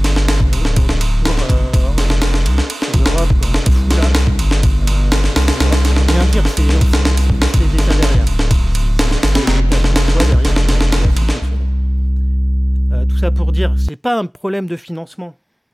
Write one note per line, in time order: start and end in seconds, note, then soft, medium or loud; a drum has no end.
0.00 0.54 G1 loud
0.04 snare soft
0.04 ride medium
0.16 snare medium
0.28 snare loud
0.28 ride medium
0.40 kick medium
0.52 1.41 D1 medium
0.52 ride medium
0.65 snare soft
0.76 kick loud
0.76 ride medium
0.89 snare soft
1.01 ride medium
1.25 snare loud
1.25 ride medium
1.37 snare soft
1.49 1.64 G1 medium
1.49 kick medium
1.49 ride medium
1.73 2.47 F1 loud
1.73 kick loud
1.73 ride medium
1.98 snare soft
1.98 ride medium
2.10 snare soft
2.22 snare loud
2.22 ride medium
2.34 snare soft
2.46 2.60 C2 medium
2.46 ride medium
2.58 snare soft
2.70 ride medium
2.82 snare soft
2.94 3.01 A1 loud
2.94 kick medium
2.94 ride medium
3.06 3.59 F1 medium
3.06 snare loud
3.18 ride medium
3.30 kick loud
3.43 ride medium
3.54 snare soft
3.66 4.40 C2 loud
3.66 kick loud
3.66 ride medium
3.91 snare soft
3.91 ride medium
4.02 snare medium
4.15 snare loud
4.15 ride medium
4.27 kick medium
4.39 5.28 G1 medium
4.39 ride medium
4.51 snare soft
4.63 kick loud
4.63 ride medium
4.87 ride medium
5.12 snare loud
5.12 ride medium
5.24 snare soft
5.36 5.51 C2 medium
5.36 snare loud
5.36 ride medium
5.48 snare loud
5.48 ride medium
5.60 6.34 C2 medium
5.60 snare loud
5.60 ride medium
5.72 snare loud
5.72 ride medium
5.85 snare soft
5.85 ride medium
5.96 snare soft
6.08 snare loud
6.08 ride medium
6.21 snare soft
6.32 6.47 G1 medium
6.32 ride medium
6.45 snare soft
6.57 7.46 C2 medium
6.57 ride medium
6.69 snare soft
6.81 kick medium
6.81 ride medium
6.93 snare loud
7.05 snare loud
7.17 ride medium
7.30 kick medium
7.42 snare loud
7.54 8.27 G1 loud
7.54 kick loud
7.54 ride medium
7.78 snare soft
7.78 ride medium
7.90 snare medium
8.03 snare loud
8.03 ride medium
8.15 kick medium
8.26 9.15 D1 medium
8.26 ride medium
8.39 snare soft
8.51 kick loud
8.51 ride medium
8.75 ride medium
8.99 snare loud
8.99 ride medium
9.11 snare soft
9.23 9.38 G1 medium
9.23 snare loud
9.23 ride medium
9.35 snare loud
9.35 ride medium
9.47 10.21 F1 loud
9.47 snare loud
9.47 ride medium
9.72 snare soft
9.72 ride medium
9.84 snare soft
9.96 snare loud
9.96 ride medium
10.08 snare soft
10.20 10.35 C2 medium
10.20 snare loud
10.20 ride medium
10.32 kick medium
10.44 11.16 F1 loud
10.44 snare soft
10.44 ride medium
10.56 snare soft
10.69 snare soft
10.69 ride medium
10.81 snare soft
10.92 snare loud
10.92 ride medium
11.05 kick medium
11.17 11.32 A1 medium
11.17 ride medium
11.29 snare soft
11.41 13.89 C2 medium